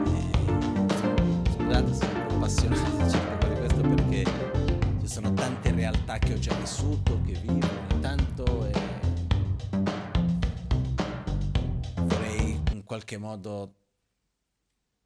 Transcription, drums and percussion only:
0.06 closed hi-hat medium
0.20 closed hi-hat medium
0.34 kick loud
0.34 closed hi-hat medium
0.48 closed hi-hat soft
0.62 clap medium
0.62 closed hi-hat medium
0.76 closed hi-hat medium
0.90 snare loud
0.90 clap medium
1.04 closed hi-hat soft
1.18 kick loud
1.18 open hi-hat medium
1.32 closed hi-hat soft
1.46 kick loud
1.46 closed hi-hat medium
1.60 closed hi-hat soft
1.74 kick loud
1.74 closed hi-hat medium
1.88 closed hi-hat medium
2.02 snare loud
2.02 clap medium
2.30 closed hi-hat medium
2.44 closed hi-hat medium
2.58 kick loud
2.58 closed hi-hat medium
2.72 closed hi-hat soft
2.86 clap medium
2.86 closed hi-hat medium
3.00 closed hi-hat medium
3.14 snare loud
3.14 clap medium
3.14 clap loud
3.42 kick loud
3.42 closed hi-hat medium
3.56 closed hi-hat soft
3.70 kick loud
3.70 closed hi-hat medium
3.98 kick loud
3.98 closed hi-hat medium
4.12 closed hi-hat medium
4.26 snare loud
4.26 clap medium
4.40 closed hi-hat soft
4.54 open hi-hat medium
4.68 kick medium
4.68 closed hi-hat medium
4.82 kick loud
4.82 closed hi-hat medium
5.11 closed hi-hat medium
5.24 closed hi-hat soft
5.38 snare loud
5.38 clap medium
5.66 kick medium
5.66 closed hi-hat medium
5.80 closed hi-hat soft
5.94 kick medium
5.94 closed hi-hat medium
6.22 kick medium
6.22 closed hi-hat medium
6.36 closed hi-hat medium
6.50 snare loud
6.50 clap medium
6.64 closed hi-hat soft
6.78 closed hi-hat medium
6.92 closed hi-hat medium
7.06 kick loud
7.06 closed hi-hat medium
7.35 closed hi-hat medium
7.49 closed hi-hat medium
7.63 snare loud
7.63 clap medium
7.91 kick medium
7.91 closed hi-hat medium
8.05 closed hi-hat soft
8.19 kick medium
8.19 closed hi-hat medium
8.47 kick loud
8.47 closed hi-hat medium
8.61 closed hi-hat medium
8.75 snare loud
8.75 clap medium
8.76 clap medium
9.03 closed hi-hat medium
9.17 closed hi-hat medium
9.31 kick loud
9.31 closed hi-hat medium
9.45 closed hi-hat soft
9.59 closed hi-hat medium
9.73 closed hi-hat soft
9.87 snare loud
9.87 clap medium
10.01 closed hi-hat soft
10.15 kick medium
10.15 closed hi-hat medium
10.29 closed hi-hat soft
10.42 kick medium
10.42 closed hi-hat medium
10.57 closed hi-hat soft
10.71 kick medium
10.71 closed hi-hat medium
10.85 closed hi-hat soft
10.99 snare loud
10.99 clap medium
11.27 closed hi-hat medium
11.41 closed hi-hat soft
11.55 kick loud
11.55 closed hi-hat medium
11.84 closed hi-hat medium
11.97 closed hi-hat soft
12.11 snare loud
12.11 clap medium
12.39 kick medium
12.39 closed hi-hat medium
12.53 closed hi-hat soft
12.67 kick loud
12.67 crash medium

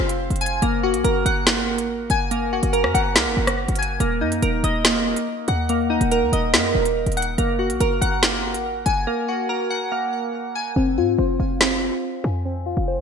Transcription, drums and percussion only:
0.09 closed hi-hat medium
0.30 closed hi-hat soft
0.36 closed hi-hat medium
0.41 closed hi-hat medium
0.46 closed hi-hat medium
0.62 closed hi-hat medium
0.94 closed hi-hat medium
1.04 closed hi-hat medium
1.26 closed hi-hat medium
1.47 snare loud
1.47 closed hi-hat loud
1.78 closed hi-hat medium
2.10 closed hi-hat medium
2.31 closed hi-hat medium
2.63 closed hi-hat medium
2.73 closed hi-hat medium
2.84 cross-stick medium
2.95 closed hi-hat medium
3.16 snare loud
3.16 closed hi-hat loud
3.47 cross-stick medium
3.47 closed hi-hat medium
3.68 closed hi-hat medium
3.76 closed hi-hat medium
3.83 closed hi-hat medium
4.00 closed hi-hat medium
4.32 closed hi-hat medium
4.42 closed hi-hat medium
4.64 closed hi-hat medium
4.85 snare loud
4.85 closed hi-hat loud
5.16 closed hi-hat medium
5.48 closed hi-hat medium
5.69 closed hi-hat medium
6.01 closed hi-hat medium
6.12 closed hi-hat medium
6.33 closed hi-hat medium
6.54 snare loud
6.54 closed hi-hat medium
6.85 closed hi-hat medium
7.06 closed hi-hat soft
7.12 closed hi-hat medium
7.17 closed hi-hat medium
7.22 closed hi-hat medium
7.38 closed hi-hat medium
7.70 closed hi-hat medium
7.81 closed hi-hat medium
8.02 closed hi-hat medium
8.23 snare loud
8.23 closed hi-hat loud
8.54 closed hi-hat medium
8.86 closed hi-hat medium
11.61 snare loud

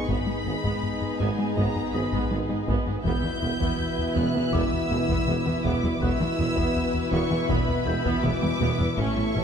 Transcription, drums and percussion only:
0.09 taiko medium
0.65 taiko medium
1.58 taiko medium
2.13 taiko medium
2.68 taiko medium
3.05 taiko medium
3.61 taiko medium
4.54 taiko medium
5.09 taiko medium
5.65 taiko medium
6.02 taiko medium
6.57 taiko medium
7.50 taiko medium
8.05 taiko medium
8.24 taiko mid medium
8.42 taiko high medium
8.60 taiko high medium
8.79 taiko low medium
8.97 taiko medium

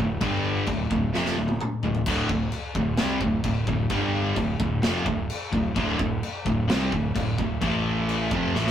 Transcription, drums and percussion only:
0.21 kick loud
0.21 china medium
0.67 kick medium
0.67 china medium
0.91 kick loud
1.14 snare medium
1.25 snare medium
1.48 high tom medium
1.61 mid tom loud
1.83 floor tom loud
1.95 floor tom loud
2.06 kick loud
2.06 china medium
2.06 crash loud
2.29 kick loud
2.52 china medium
2.75 kick loud
2.97 snare loud
2.97 china medium
3.21 kick loud
3.44 kick loud
3.44 china medium
3.67 kick loud
3.90 kick loud
3.90 china medium
4.36 kick medium
4.36 china medium
4.60 kick loud
4.83 snare loud
4.83 china medium
5.06 kick medium
5.30 china medium
5.53 kick medium
5.76 kick loud
5.76 china medium
5.99 kick loud
6.23 china medium
6.46 kick loud
6.70 snare loud
6.70 china medium
6.92 kick medium
7.16 kick medium
7.16 china medium
7.38 kick loud
7.62 kick loud
7.62 china medium
8.09 china medium
8.31 kick loud
8.55 snare medium
8.67 snare medium

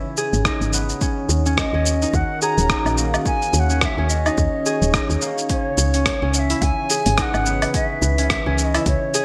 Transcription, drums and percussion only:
0.17 shaker medium
0.33 shaker soft
0.45 kick loud
0.45 cross-stick medium
0.45 shaker soft
0.62 shaker soft
0.73 shaker medium
0.89 shaker soft
1.01 kick loud
1.01 shaker soft
1.29 shaker medium
1.46 shaker soft
1.57 kick loud
1.57 cross-stick loud
1.57 shaker soft
1.86 shaker medium
2.02 shaker soft
2.14 kick loud
2.14 shaker soft
2.42 shaker medium
2.58 shaker soft
2.70 kick loud
2.70 cross-stick medium
2.70 shaker soft
2.86 low woodblock medium
2.86 shaker soft
2.98 shaker medium
3.14 low woodblock medium
3.14 shaker soft
3.26 kick loud
3.26 shaker soft
3.42 shaker soft
3.54 shaker medium
3.70 shaker soft
3.81 kick loud
3.81 cross-stick medium
3.81 shaker soft
4.10 shaker medium
4.26 low woodblock medium
4.26 shaker soft
4.38 kick loud
4.38 shaker soft
4.66 shaker medium
4.82 shaker soft
4.94 kick loud
4.94 cross-stick medium
4.94 shaker soft
5.10 shaker soft
5.22 shaker medium
5.38 shaker soft
5.50 kick medium
5.50 closed hi-hat soft
5.50 shaker soft
5.78 shaker medium
5.94 closed hi-hat soft
5.94 shaker soft
6.06 kick loud
6.06 cross-stick medium
6.06 closed hi-hat medium
6.06 shaker soft
6.34 closed hi-hat soft
6.34 shaker medium
6.50 closed hi-hat soft
6.50 shaker soft
6.62 kick loud
6.62 closed hi-hat soft
6.62 shaker soft
6.90 closed hi-hat soft
6.90 shaker medium
7.06 closed hi-hat soft
7.06 shaker soft
7.18 kick loud
7.18 cross-stick medium
7.18 closed hi-hat medium
7.18 shaker soft
7.34 low woodblock medium
7.34 shaker soft
7.46 shaker medium
7.62 closed hi-hat soft
7.62 low woodblock medium
7.62 shaker soft
7.74 kick loud
7.74 closed hi-hat medium
7.74 shaker soft
8.02 shaker medium
8.18 closed hi-hat soft
8.18 shaker soft
8.30 kick loud
8.30 cross-stick medium
8.30 closed hi-hat medium
8.30 shaker soft
8.58 closed hi-hat soft
8.58 shaker medium
8.75 closed hi-hat soft
8.75 low woodblock medium
8.75 shaker soft
8.86 kick medium
8.86 closed hi-hat medium
8.86 shaker soft
9.14 closed hi-hat soft
9.14 shaker medium

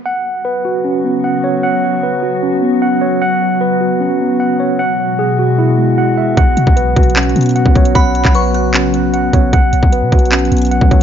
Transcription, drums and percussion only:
6.37 kick loud
6.37 closed hi-hat medium
6.57 closed hi-hat medium
6.67 kick loud
6.77 closed hi-hat medium
6.96 kick loud
6.96 closed hi-hat medium
7.03 closed hi-hat medium
7.10 closed hi-hat medium
7.16 clap loud
7.16 closed hi-hat soft
7.23 closed hi-hat soft
7.29 closed hi-hat medium
7.36 closed hi-hat medium
7.41 closed hi-hat medium
7.43 closed hi-hat medium
7.46 closed hi-hat medium
7.49 closed hi-hat medium
7.51 closed hi-hat soft
7.56 closed hi-hat medium
7.66 kick loud
7.75 kick loud
7.75 closed hi-hat medium
7.85 closed hi-hat loud
7.95 kick loud
7.95 closed hi-hat medium
8.15 closed hi-hat medium
8.25 kick loud
8.25 clap medium
8.35 closed hi-hat medium
8.54 closed hi-hat medium
8.74 clap loud
8.74 closed hi-hat medium
8.94 closed hi-hat medium
9.14 closed hi-hat medium
9.33 kick loud
9.33 closed hi-hat medium
9.53 kick loud
9.53 closed hi-hat medium
9.73 closed hi-hat medium
9.83 kick loud
9.93 closed hi-hat medium
10.12 kick loud
10.12 closed hi-hat medium
10.19 closed hi-hat medium
10.25 closed hi-hat medium
10.32 clap loud
10.32 closed hi-hat soft
10.39 closed hi-hat soft
10.45 closed hi-hat medium
10.52 closed hi-hat medium
10.57 closed hi-hat medium
10.58 closed hi-hat medium
10.62 closed hi-hat medium
10.65 closed hi-hat medium
10.67 closed hi-hat soft
10.71 closed hi-hat medium
10.81 kick loud
10.91 kick loud
10.91 closed hi-hat medium

